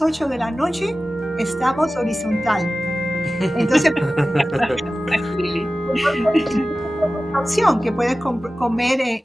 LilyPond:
<<
  \new Staff \with { instrumentName = "Clarinet" } { \time 4/4 \key ees \major \tempo 4 = 54 r8 bes'4 d''8 c''4 bes'4 | aes'1 | }
  \new Staff \with { instrumentName = "Harp" } { \clef bass \time 4/4 \key ees \major <ees, g>16 f16 g16 f'16 g'16 f'16 d'16 g16 bes,16 f16 g16 f'16 g'16 f'16 d'16 g16 | ees,16 f16 aes16 f'16 c'16 f'16 c'16 aes16 ees,16 f16 aes16 f'16 c'16 f'16 c'16 aes16 | }
>>